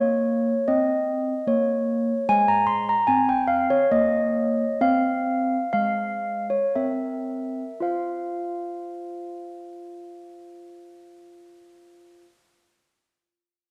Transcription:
0, 0, Header, 1, 2, 480
1, 0, Start_track
1, 0, Key_signature, -4, "minor"
1, 0, Tempo, 796813
1, 1369, Time_signature, 3, 2, 24, 8
1, 1852, Tempo, 832178
1, 2332, Tempo, 914634
1, 3292, Tempo, 998336
1, 3772, Tempo, 1083032
1, 6863, End_track
2, 0, Start_track
2, 0, Title_t, "Handbells"
2, 0, Program_c, 0, 14
2, 0, Note_on_c, 0, 58, 58
2, 0, Note_on_c, 0, 73, 80
2, 310, Note_off_c, 0, 58, 0
2, 386, Note_off_c, 0, 73, 0
2, 408, Note_on_c, 0, 75, 79
2, 410, Note_on_c, 0, 60, 54
2, 792, Note_off_c, 0, 60, 0
2, 868, Note_off_c, 0, 75, 0
2, 886, Note_on_c, 0, 58, 56
2, 890, Note_on_c, 0, 73, 76
2, 1271, Note_off_c, 0, 58, 0
2, 1349, Note_off_c, 0, 73, 0
2, 1377, Note_on_c, 0, 72, 40
2, 1378, Note_on_c, 0, 56, 58
2, 1379, Note_on_c, 0, 80, 106
2, 1494, Note_off_c, 0, 80, 0
2, 1496, Note_on_c, 0, 82, 81
2, 1606, Note_on_c, 0, 84, 93
2, 1613, Note_off_c, 0, 82, 0
2, 1729, Note_off_c, 0, 84, 0
2, 1742, Note_on_c, 0, 82, 84
2, 1760, Note_off_c, 0, 56, 0
2, 1850, Note_on_c, 0, 80, 93
2, 1856, Note_on_c, 0, 60, 57
2, 1857, Note_off_c, 0, 82, 0
2, 1968, Note_off_c, 0, 80, 0
2, 1976, Note_on_c, 0, 79, 80
2, 2083, Note_on_c, 0, 77, 81
2, 2091, Note_off_c, 0, 79, 0
2, 2206, Note_off_c, 0, 77, 0
2, 2215, Note_on_c, 0, 73, 80
2, 2238, Note_off_c, 0, 60, 0
2, 2313, Note_off_c, 0, 72, 0
2, 2330, Note_off_c, 0, 73, 0
2, 2336, Note_on_c, 0, 73, 39
2, 2337, Note_on_c, 0, 58, 53
2, 2337, Note_on_c, 0, 75, 85
2, 2709, Note_off_c, 0, 58, 0
2, 2781, Note_off_c, 0, 73, 0
2, 2784, Note_off_c, 0, 75, 0
2, 2805, Note_on_c, 0, 72, 41
2, 2806, Note_on_c, 0, 60, 64
2, 2808, Note_on_c, 0, 77, 93
2, 3197, Note_off_c, 0, 60, 0
2, 3276, Note_off_c, 0, 77, 0
2, 3288, Note_on_c, 0, 77, 81
2, 3290, Note_on_c, 0, 56, 51
2, 3632, Note_off_c, 0, 77, 0
2, 3660, Note_on_c, 0, 73, 70
2, 3675, Note_off_c, 0, 56, 0
2, 3755, Note_off_c, 0, 72, 0
2, 3777, Note_off_c, 0, 73, 0
2, 3781, Note_on_c, 0, 70, 36
2, 3781, Note_on_c, 0, 76, 69
2, 3782, Note_on_c, 0, 60, 48
2, 4163, Note_off_c, 0, 60, 0
2, 4240, Note_off_c, 0, 70, 0
2, 4240, Note_off_c, 0, 76, 0
2, 4246, Note_on_c, 0, 65, 49
2, 4252, Note_on_c, 0, 72, 41
2, 4255, Note_on_c, 0, 77, 57
2, 6209, Note_off_c, 0, 65, 0
2, 6215, Note_off_c, 0, 72, 0
2, 6218, Note_off_c, 0, 77, 0
2, 6863, End_track
0, 0, End_of_file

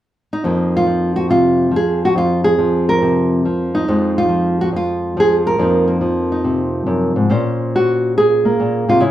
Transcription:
0, 0, Header, 1, 2, 480
1, 0, Start_track
1, 0, Tempo, 427960
1, 500, Time_signature, 4, 2, 24, 8
1, 10211, End_track
2, 0, Start_track
2, 0, Title_t, "Nylon-string guitar"
2, 0, Program_c, 0, 24
2, 369, Note_on_c, 0, 63, 64
2, 494, Note_on_c, 0, 41, 58
2, 501, Note_on_c, 0, 53, 37
2, 505, Note_on_c, 0, 58, 39
2, 506, Note_off_c, 0, 63, 0
2, 519, Note_on_c, 0, 63, 38
2, 859, Note_on_c, 0, 65, 70
2, 966, Note_off_c, 0, 53, 0
2, 970, Note_on_c, 0, 53, 50
2, 1296, Note_off_c, 0, 65, 0
2, 1301, Note_on_c, 0, 66, 68
2, 1454, Note_on_c, 0, 48, 44
2, 1458, Note_off_c, 0, 66, 0
2, 1464, Note_on_c, 0, 65, 73
2, 1916, Note_off_c, 0, 53, 0
2, 1921, Note_on_c, 0, 53, 49
2, 1936, Note_off_c, 0, 48, 0
2, 1941, Note_off_c, 0, 65, 0
2, 1976, Note_on_c, 0, 68, 80
2, 2281, Note_off_c, 0, 68, 0
2, 2300, Note_on_c, 0, 66, 73
2, 2403, Note_off_c, 0, 41, 0
2, 2408, Note_off_c, 0, 63, 0
2, 2408, Note_on_c, 0, 41, 55
2, 2437, Note_off_c, 0, 66, 0
2, 2442, Note_on_c, 0, 65, 75
2, 2736, Note_off_c, 0, 65, 0
2, 2741, Note_on_c, 0, 68, 79
2, 2775, Note_off_c, 0, 58, 0
2, 2895, Note_off_c, 0, 53, 0
2, 2899, Note_on_c, 0, 53, 49
2, 3220, Note_off_c, 0, 68, 0
2, 3241, Note_on_c, 0, 70, 87
2, 3388, Note_on_c, 0, 48, 48
2, 3862, Note_off_c, 0, 48, 0
2, 3868, Note_off_c, 0, 53, 0
2, 3873, Note_on_c, 0, 53, 50
2, 4202, Note_on_c, 0, 63, 78
2, 4346, Note_off_c, 0, 70, 0
2, 4348, Note_off_c, 0, 41, 0
2, 4351, Note_off_c, 0, 53, 0
2, 4352, Note_on_c, 0, 41, 61
2, 4356, Note_on_c, 0, 53, 41
2, 4357, Note_on_c, 0, 56, 44
2, 4688, Note_on_c, 0, 65, 79
2, 4804, Note_off_c, 0, 53, 0
2, 4808, Note_on_c, 0, 53, 53
2, 5150, Note_off_c, 0, 63, 0
2, 5153, Note_off_c, 0, 65, 0
2, 5171, Note_on_c, 0, 66, 71
2, 5255, Note_off_c, 0, 66, 0
2, 5294, Note_off_c, 0, 41, 0
2, 5299, Note_on_c, 0, 41, 48
2, 5343, Note_on_c, 0, 65, 70
2, 5792, Note_off_c, 0, 53, 0
2, 5797, Note_on_c, 0, 53, 53
2, 5799, Note_off_c, 0, 65, 0
2, 5831, Note_on_c, 0, 68, 77
2, 6009, Note_off_c, 0, 68, 0
2, 6132, Note_on_c, 0, 70, 74
2, 6249, Note_off_c, 0, 41, 0
2, 6263, Note_on_c, 0, 41, 60
2, 6266, Note_off_c, 0, 56, 0
2, 6270, Note_off_c, 0, 53, 0
2, 6274, Note_on_c, 0, 53, 45
2, 6285, Note_on_c, 0, 58, 41
2, 6296, Note_on_c, 0, 63, 38
2, 6577, Note_off_c, 0, 58, 0
2, 6590, Note_on_c, 0, 58, 39
2, 6727, Note_off_c, 0, 53, 0
2, 6740, Note_on_c, 0, 53, 46
2, 7073, Note_off_c, 0, 63, 0
2, 7087, Note_on_c, 0, 63, 40
2, 7228, Note_on_c, 0, 48, 48
2, 7696, Note_off_c, 0, 41, 0
2, 7700, Note_on_c, 0, 42, 50
2, 8023, Note_off_c, 0, 42, 0
2, 8030, Note_on_c, 0, 44, 49
2, 8161, Note_off_c, 0, 53, 0
2, 8164, Note_off_c, 0, 48, 0
2, 8164, Note_off_c, 0, 58, 0
2, 8172, Note_off_c, 0, 63, 0
2, 8182, Note_off_c, 0, 44, 0
2, 8184, Note_on_c, 0, 46, 64
2, 8189, Note_on_c, 0, 61, 44
2, 8194, Note_off_c, 0, 70, 0
2, 8198, Note_on_c, 0, 72, 43
2, 8700, Note_on_c, 0, 66, 77
2, 9160, Note_off_c, 0, 66, 0
2, 9171, Note_on_c, 0, 68, 89
2, 9479, Note_on_c, 0, 58, 53
2, 9624, Note_off_c, 0, 46, 0
2, 9643, Note_on_c, 0, 46, 53
2, 9957, Note_off_c, 0, 46, 0
2, 9957, Note_off_c, 0, 72, 0
2, 9966, Note_on_c, 0, 48, 55
2, 9976, Note_on_c, 0, 65, 74
2, 10091, Note_off_c, 0, 58, 0
2, 10094, Note_off_c, 0, 61, 0
2, 10099, Note_on_c, 0, 64, 74
2, 10111, Note_on_c, 0, 49, 65
2, 10113, Note_off_c, 0, 48, 0
2, 10116, Note_off_c, 0, 65, 0
2, 10119, Note_off_c, 0, 68, 0
2, 10211, Note_off_c, 0, 49, 0
2, 10211, Note_off_c, 0, 64, 0
2, 10211, End_track
0, 0, End_of_file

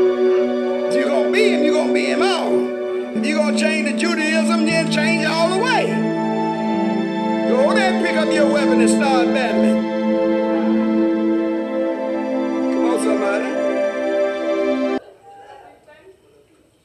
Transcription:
0, 0, Header, 1, 3, 480
1, 0, Start_track
1, 0, Tempo, 1034483
1, 986, Time_signature, 4, 2, 24, 8
1, 1942, Tempo, 1022147
1, 7011, End_track
2, 0, Start_track
2, 0, Title_t, "Ambient pad"
2, 0, Program_c, 0, 92
2, 0, Note_on_c, 0, 59, 72
2, 0, Note_on_c, 0, 66, 72
2, 0, Note_on_c, 0, 73, 74
2, 0, Note_on_c, 0, 74, 81
2, 985, Note_off_c, 0, 73, 0
2, 986, Note_off_c, 0, 59, 0
2, 988, Note_off_c, 0, 66, 0
2, 988, Note_on_c, 0, 57, 66
2, 1139, Note_on_c, 0, 64, 71
2, 1649, Note_off_c, 0, 74, 0
2, 1663, Note_on_c, 0, 81, 62
2, 2709, Note_on_c, 0, 72, 71
2, 4815, Note_off_c, 0, 57, 0
2, 4818, Note_on_c, 0, 60, 81
2, 5138, Note_on_c, 0, 74, 83
2, 5460, Note_on_c, 0, 67, 70
2, 5765, Note_off_c, 0, 81, 0
2, 6041, Note_off_c, 0, 72, 0
2, 6350, Note_on_c, 0, 76, 73
2, 6356, Note_off_c, 0, 64, 0
2, 7011, Note_off_c, 0, 60, 0
2, 7011, Note_off_c, 0, 67, 0
2, 7011, Note_off_c, 0, 74, 0
2, 7011, Note_off_c, 0, 76, 0
2, 7011, End_track
3, 0, Start_track
3, 0, Title_t, "Synth keys"
3, 0, Program_c, 1, 88
3, 0, Control_c, 1, 64, 127
3, 991, Control_c, 1, 64, 0
3, 1061, Control_c, 1, 64, 127
3, 1463, Note_on_c, 1, 57, 67
3, 2183, Note_on_c, 1, 52, 56
3, 2663, Note_on_c, 1, 67, 55
3, 2905, Note_on_c, 1, 79, 62
3, 3143, Note_on_c, 1, 55, 63
3, 3242, Note_off_c, 1, 52, 0
3, 3405, Note_off_c, 1, 57, 0
3, 3861, Note_on_c, 1, 72, 49
3, 4594, Note_off_c, 1, 67, 0
3, 4812, Note_on_c, 1, 70, 61
3, 4820, Control_c, 1, 64, 0
3, 4833, Note_off_c, 1, 79, 0
3, 4896, Control_c, 1, 64, 127
3, 4908, Note_off_c, 1, 72, 0
3, 5072, Note_off_c, 1, 55, 0
3, 5533, Note_on_c, 1, 74, 55
3, 5633, Note_off_c, 1, 70, 0
3, 7011, Note_off_c, 1, 74, 0
3, 7011, End_track
0, 0, End_of_file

